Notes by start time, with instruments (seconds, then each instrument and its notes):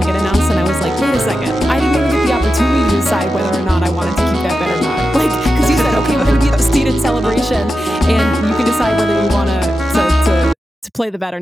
Already playing: upright bass D#2, grand piano F#3 F#4 G#4
0.02 tenor saxophone D#4, high bongo, high conga, long guiro, maracas
0.18 grand piano F#3 F#4 G#4, high conga, maracas
0.33 upright bass D#2, high bongo, low bongo, high conga, short guiro, maracas
0.38 tenor saxophone D#4
0.50 grand piano D#3 D#4 D#5, high conga, short guiro, maracas
0.66 tenor saxophone C#4, high bongo, high conga, long guiro, maracas
0.81 grand piano F#3 F#4 A4, tenor saxophone B3, high bongo, high conga, maracas
0.97 high bongo, high conga, short guiro, maracas
1.02 tenor saxophone C#4
1.13 upright bass G#1, grand piano C3 C4 C5, tenor saxophone A3, high bongo, short guiro, maracas
1.29 tenor saxophone G#3, high bongo, high conga, long guiro, maracas
1.43 grand piano D#3 D#4 F#4, tenor saxophone B3, high bongo, high conga, maracas
1.48 tenor saxophone C4
1.61 upright bass C#2, grand piano D#3 D#4 F#4, tenor saxophone E4, high bongo, low bongo, high conga, short guiro, maracas
1.78 tenor saxophone F#4, high conga, short guiro, maracas
1.93 grand piano C#3 C#4 C#5, high bongo, long guiro, maracas
1.98 tenor saxophone E4
2.10 grand piano E3 E4 G#4, tenor saxophone G#4, high conga, maracas
2.26 tenor saxophone F#4, high bongo, high conga, short guiro, maracas
2.40 upright bass C#2, grand piano E3 E4 G#4, tenor saxophone E4, high conga, short guiro, maracas
2.57 tenor saxophone D#4, high bongo, high conga, long guiro, maracas
2.73 grand piano E3 C#4 G#4, high conga
2.88 upright bass F2, high bongo, low bongo, high conga, short guiro, maracas
3.05 grand piano D#3 D#4 D#5, tenor saxophone C#4, high conga, short guiro, maracas
3.21 tenor saxophone B3, high bongo, high conga, long guiro, maracas
3.37 grand piano G#3 G#4 B4, high bongo, high conga
3.53 high bongo, high conga, short guiro, maracas
3.68 upright bass E2, grand piano E3 E4 E5, high bongo, short guiro, maracas
3.85 high bongo, high conga, long guiro, maracas
4.01 grand piano G#3 G#4 B4, tenor saxophone C#4, high bongo, high conga, maracas
4.17 upright bass D#2, grand piano G#3 G#4 B4, tenor saxophone E4, high bongo, low bongo, high conga, short guiro, maracas
4.34 tenor saxophone F#4, high conga, short guiro, maracas
4.50 grand piano D#3 D#4 D#5, tenor saxophone D#4, high bongo, high conga, long guiro, maracas
4.65 grand piano F#3 F#4 A#4, tenor saxophone G#4, high conga
4.81 tenor saxophone F#4, high bongo, high conga, short guiro, maracas
4.97 upright bass A#1, grand piano F#3 F#4 A#4, high conga, short guiro, maracas
5.13 tenor saxophone D#4, high bongo, high conga, long guiro, maracas
5.30 grand piano F#3 F#4 A#4, high conga, maracas
5.45 upright bass A#1, tenor saxophone F#4, high bongo, low bongo, high conga, short guiro, maracas
5.61 grand piano C#3 C#4 C#5, high conga, short guiro, maracas
5.77 tenor saxophone D#4, high bongo, high conga, long guiro, maracas
5.93 grand piano F3 F4 G#4, high bongo, high conga
6.08 tenor saxophone C#4, high bongo, high conga, short guiro, maracas
6.25 upright bass A1, grand piano C#3 C#4 C#5, high bongo, short guiro, maracas
6.41 high bongo, high conga, long guiro, maracas
6.57 grand piano E3 E4 G4, high bongo, high conga, maracas
6.73 upright bass G#1, grand piano E3 E4 G4, high bongo, low bongo, high conga, short guiro, maracas
6.89 high conga, short guiro, maracas
7.05 grand piano D#3 D#4 D#5, high bongo, high conga, long guiro, maracas
7.21 grand piano F#3 F#4 G#4, tenor saxophone G#3, high conga
7.37 tenor saxophone B3, high bongo, high conga, short guiro, maracas
7.53 upright bass D#2, grand piano F#3 F#4 G#4, high conga, short guiro, maracas
7.69 tenor saxophone D#4, high bongo, high conga, long guiro, maracas
7.85 grand piano F#3 F#4 G#4, high conga, maracas
8.01 upright bass D#2, tenor saxophone D#4, high bongo, low bongo, high conga, short guiro, maracas
8.17 grand piano D#3 D#4 D#5, tenor saxophone C#4, high conga, short guiro, maracas
8.33 high bongo, high conga, long guiro, maracas
8.43 tenor saxophone D4
8.49 grand piano F#3 F#4 A4, tenor saxophone D#4, high bongo, high conga
8.66 high bongo, high conga, short guiro, maracas
8.81 upright bass G#1, grand piano E3 E4 E5, tenor saxophone E4, high bongo, short guiro, maracas
8.98 high bongo, high conga, long guiro, maracas
9.14 grand piano G#3 G#4 C5, high bongo, high conga
9.29 upright bass C#2, grand piano G#3 G#4 C5, high bongo, low bongo, high conga, short guiro, maracas
9.46 high conga, short guiro, maracas
9.62 grand piano E3 E4 E5, high bongo, high conga, long guiro, maracas
9.78 tenor saxophone C#4, high conga, maracas
9.94 grand piano G#3 G#4 G#5, tenor saxophone D#4, high bongo, high conga, short guiro, maracas
10.09 upright bass C#2, short guiro, maracas
10.25 grand piano B3 B4 B5, tenor saxophone E4, high bongo, high conga, long guiro, maracas
10.41 grand piano E3 E4 E5, tenor saxophone C#4, high conga, maracas